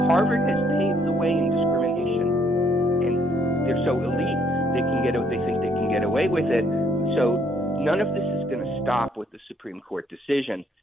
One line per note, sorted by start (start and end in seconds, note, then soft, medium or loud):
0.00 1.66 G1 medium
0.00 0.43 B3 medium
0.00 0.94 D4 medium
0.00 0.93 B4 medium
0.00 0.96 G5 medium
0.44 0.71 C4 medium
0.69 0.94 D4 medium
0.94 1.46 C4 medium
0.94 1.98 E4 medium
0.94 1.30 E5 medium
1.45 1.97 B3 medium
1.45 1.78 E5 medium
1.96 5.15 F1 medium
1.96 2.49 A3 medium
1.96 3.29 F4 medium
1.96 2.49 A4 medium
1.96 2.99 D5 medium
2.50 4.09 C4 medium
2.50 4.08 C5 medium
3.04 4.10 F5 soft
3.30 3.55 E4 medium
3.57 3.90 D4 medium
4.08 5.15 C4 medium
4.08 4.60 D4 medium
4.08 4.45 B4 soft
4.08 5.15 G5 soft
4.60 5.13 E4 medium
4.60 6.25 A4 soft
5.13 6.29 F#1 soft
5.13 6.30 A3 medium
5.13 6.12 F#4 medium
5.13 6.27 F#5 soft
6.28 7.42 G1 soft
6.28 6.84 D4 soft
6.28 7.45 E4 medium
6.28 7.41 C5 soft
6.28 8.43 E5 soft
6.86 7.43 C4 soft
7.43 8.43 G1 soft
7.43 8.01 B3 soft
7.43 8.59 D4 medium
7.43 8.58 B4 soft
8.00 8.60 D4 soft
8.59 9.08 C2 soft
8.59 9.08 C4 medium
8.59 9.08 E4 soft
8.59 9.08 C5 soft
8.59 9.08 E5 soft